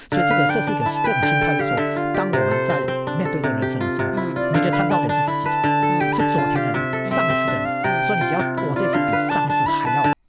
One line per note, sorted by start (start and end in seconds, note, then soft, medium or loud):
0.12 1.21 D3 medium
0.12 0.52 F5 medium
0.30 1.04 B4 medium
0.49 0.67 D4 medium
0.49 0.70 G5 medium
0.67 2.35 D4 medium
0.67 0.79 A5 medium
0.80 0.92 A5 medium
0.86 2.02 E4 medium
0.94 1.08 A5 medium
1.04 2.27 B4 medium
1.04 1.62 G5 loud
1.23 1.76 D3 medium
1.41 2.51 A4 medium
1.59 2.14 G4 medium
1.59 1.81 F5 medium
1.77 2.38 D3 medium
1.77 1.99 E5 medium
1.96 3.48 F4 medium
1.96 2.17 F5 medium
2.14 3.56 G4 medium
2.14 2.34 D5 medium
2.33 3.42 C3 medium
2.33 3.03 C5 medium
2.51 3.25 A4 medium
2.70 2.88 C4 medium
2.88 4.68 C4 medium
3.07 4.75 D4 medium
3.25 4.57 A4 medium
3.44 3.98 C3 medium
3.62 5.03 G4 medium
3.80 4.36 F4 medium
3.99 4.59 C3 medium
4.17 5.27 E4 medium
4.36 5.34 F4 medium
4.36 4.55 D5 medium
4.54 5.62 D3 medium
4.54 4.92 F5 medium
4.73 5.45 B4 medium
4.90 5.09 D4 medium
4.90 5.09 A5 medium
5.09 6.77 D4 medium
5.09 5.29 A5 medium
5.28 6.44 E4 medium
5.28 5.47 B5 medium
5.45 6.68 B4 medium
5.45 6.02 A5 medium
5.64 6.18 D3 medium
5.83 6.93 A4 medium
6.00 6.55 G4 medium
6.00 6.14 G5 medium
6.13 6.20 B5 medium
6.19 6.79 D3 medium
6.19 6.57 A5 medium
6.38 7.89 F4 medium
6.56 7.97 G4 medium
6.56 6.76 F5 medium
6.74 7.83 C3 medium
6.74 7.10 E5 medium
6.93 8.25 A4 medium
7.11 7.29 C4 medium
7.11 7.67 E5 medium
7.30 9.10 C4 medium
7.48 9.16 D4 medium
7.65 7.85 F5 medium
7.84 8.38 C3 medium
7.84 8.49 G5 medium
8.21 8.76 F4 medium
8.39 8.99 C3 medium
8.57 9.68 E4 medium
8.75 9.74 F4 medium
8.75 8.95 D5 medium
8.94 10.03 D3 medium
8.94 9.31 F5 medium
9.13 9.86 B4 medium
9.29 9.49 D4 medium
9.29 9.48 A5 medium
9.48 10.13 D4 medium
9.48 9.68 A5 medium
9.66 10.13 E4 medium
9.66 9.86 B5 medium
9.85 10.13 B4 medium
9.85 10.13 A5 medium
10.04 10.13 D3 medium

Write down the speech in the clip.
所以这个这是一个这种心态，就是说，当我们在面对这个人生的时候，嗯，你的参照点是自己，嗯，是昨天的你，上一次的你，嗯，所以你只要我这次比上一次还要